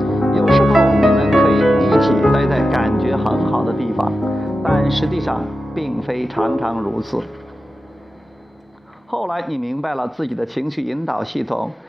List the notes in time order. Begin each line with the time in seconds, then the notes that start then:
Already playing: C#2 G#2 G#3 C4 F#4 G#4
0.08 G#2
0.21 C4 F#4
0.35 G#3
0.48 C#2 C#5
0.62 G#3
0.75 C#4 E4 E5
0.90 G#2
1.03 G#3 D#5
1.19 G#2
1.33 C#4 E4 C#5
1.47 G#3
1.61 B4
1.77 G#2
1.92 C#4 E4 A4
2.08 G#3
2.23 C#2 G#4
2.41 F#3
2.58 C4 D#4
2.75 G#2
2.92 F#3
3.12 G#2
3.31 C4 D#4
3.52 F#3
3.96 G#2
4.22 C4 D#4
4.46 F#3
4.67 C#2 G#2 C#5
6.36 E4 G#4
6.41 C#5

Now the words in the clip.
有时候你们可以一起待在感觉很好的地方，但实际上。并非常常如此。后来你明白了自己的情绪引导系统，